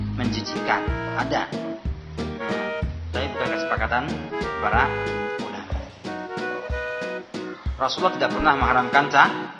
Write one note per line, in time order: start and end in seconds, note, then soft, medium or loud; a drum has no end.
0.00 0.33 G#1 loud
0.24 0.41 G#3 medium
0.24 0.41 A#3 medium
0.24 0.42 B3 medium
0.24 0.42 D#4 medium
0.24 snare medium
0.24 closed hi-hat soft
0.45 0.53 D#4 medium
0.45 0.56 G4 medium
0.54 0.73 G#3 medium
0.54 0.73 A#3 medium
0.54 0.74 B3 soft
0.54 0.85 D#4 medium
0.54 0.74 D#4 medium
0.54 0.88 G#4 loud
0.54 snare medium
0.54 closed hi-hat medium
0.85 1.30 A#1 medium
0.85 1.17 E4 medium
0.85 1.16 A#4 loud
0.85 kick medium
0.85 closed hi-hat soft
1.19 1.37 E3 medium
1.19 1.37 A#3 soft
1.19 1.38 C#4 medium
1.19 1.38 E4 medium
1.19 snare medium
1.19 closed hi-hat soft
1.52 1.70 E3 medium
1.52 1.71 A#3 medium
1.52 1.71 C#4 medium
1.52 1.71 E4 medium
1.52 snare medium
1.52 closed hi-hat soft
1.85 2.27 D#2 medium
1.85 kick medium
1.85 closed hi-hat soft
2.17 2.35 G3 medium
2.17 2.36 A#3 medium
2.17 2.36 D#4 medium
2.17 2.36 G4 medium
2.17 snare medium
2.17 closed hi-hat soft
2.39 2.49 A#4 medium
2.39 2.50 C#5 medium
2.49 2.67 G3 medium
2.49 2.67 A#3 medium
2.49 2.67 D#4 medium
2.49 2.67 G4 medium
2.49 2.80 A#4 medium
2.49 2.79 D#5 loud
2.49 snare medium
2.49 closed hi-hat soft
2.82 3.24 E2 loud
2.82 kick medium
2.82 closed hi-hat soft
3.14 3.31 G#3 medium
3.14 3.32 B3 medium
3.14 3.32 E4 medium
3.14 3.32 G#4 medium
3.14 snare medium
3.14 closed hi-hat soft
3.35 3.45 A#4 medium
3.35 3.46 C#5 medium
3.44 3.63 G#3 medium
3.44 3.63 B3 medium
3.44 3.63 E4 medium
3.44 3.63 G#4 medium
3.44 3.75 B4 medium
3.44 3.74 E5 loud
3.44 snare medium
3.44 closed hi-hat soft
3.77 4.19 D#2 medium
3.77 kick medium
3.77 closed hi-hat soft
4.08 4.27 A#3 medium
4.08 4.27 C#4 medium
4.08 4.27 D#4 medium
4.08 4.27 G#4 medium
4.08 snare medium
4.08 closed hi-hat soft
4.32 4.41 E4 medium
4.32 4.42 G#4 medium
4.41 4.63 D#2 medium
4.41 4.59 A#3 medium
4.41 4.59 C#4 medium
4.41 4.59 D#4 medium
4.41 4.60 G4 medium
4.41 4.72 G4 medium
4.41 4.76 A#4 loud
4.41 snare medium
4.41 closed hi-hat soft
4.73 5.16 G#1 medium
4.73 5.37 G#4 medium
4.73 5.37 B4 loud
4.73 kick medium
4.73 closed hi-hat soft
5.06 5.25 G#3 medium
5.06 5.25 B3 soft
5.06 5.25 D#4 medium
5.06 5.25 G#4 medium
5.06 snare medium
5.06 closed hi-hat soft
5.38 5.57 G#3 medium
5.38 5.57 B3 medium
5.38 5.58 D#4 medium
5.38 5.58 G#4 loud
5.38 snare medium
5.38 closed hi-hat soft
5.71 kick medium
5.71 ride soft
5.89 ride soft
6.04 6.23 F#3 medium
6.04 6.23 B3 soft
6.04 6.23 D#4 soft
6.04 6.26 D#4 medium
6.04 6.23 F#4 medium
6.04 6.26 F#4 medium
6.04 snare medium
6.04 ride soft
6.28 6.37 F#4 medium
6.28 6.39 A#4 medium
6.37 6.55 F#3 medium
6.37 6.55 B3 medium
6.37 6.55 D#4 medium
6.37 6.56 F#4 medium
6.37 6.59 F#4 medium
6.37 snare medium
6.37 ride soft
6.41 6.60 B4 loud
6.61 6.66 B4 medium
6.61 6.67 D#5 medium
6.70 7.17 B4 medium
6.70 7.17 D#5 medium
6.70 kick medium
6.70 ride soft
6.87 ride soft
7.01 7.19 F#3 medium
7.01 7.19 B3 medium
7.01 7.19 D#4 medium
7.01 7.20 F#4 medium
7.01 snare medium
7.01 ride soft
7.34 7.51 F#3 medium
7.34 7.51 B3 medium
7.34 7.51 D#4 medium
7.34 7.52 F#4 medium
7.34 snare medium
7.34 ride soft
7.65 kick medium
7.65 ride soft
7.84 ride soft
7.98 8.15 G#3 medium
7.98 8.18 B3 medium
7.98 8.15 B3 soft
7.98 8.15 D#4 soft
7.98 8.18 D#4 medium
7.98 8.15 F#4 medium
7.98 snare medium
7.98 ride soft
8.20 8.28 D#4 medium
8.20 8.31 F#4 medium
8.30 8.47 G#3 medium
8.30 8.47 B3 medium
8.30 8.49 D#4 medium
8.30 8.47 D#4 medium
8.30 8.47 F#4 medium
8.30 8.50 G#4 loud
8.30 snare medium
8.30 ride soft
8.52 8.60 G#4 medium
8.52 8.61 B4 medium
8.61 9.08 G#4 medium
8.61 9.08 B4 medium
8.61 kick medium
8.61 ride soft
8.78 ride soft
8.92 9.11 G#3 medium
8.92 9.10 B3 soft
8.92 9.11 D#4 soft
8.92 9.11 F#4 medium
8.92 snare medium
8.92 ride soft
9.24 9.43 G#3 medium
9.24 9.43 B3 medium
9.24 9.43 D#4 medium
9.24 9.43 F#4 medium
9.24 snare medium
9.24 ride soft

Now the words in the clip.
menjijikkan. Ada. Nah, tapi bukan kesepakatan para ulama. Rasulullah tidak pernah mengharamkan